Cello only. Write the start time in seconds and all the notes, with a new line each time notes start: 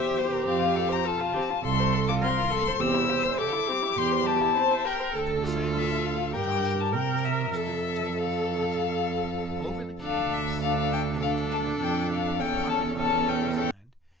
Already playing: E2
0.47 F2
1.64 C2
2.80 E2
3.98 E2
5.16 D2
6.35 G2
6.95 C3
7.57 F2
10.02 D2
11.81 F2
12.40 E2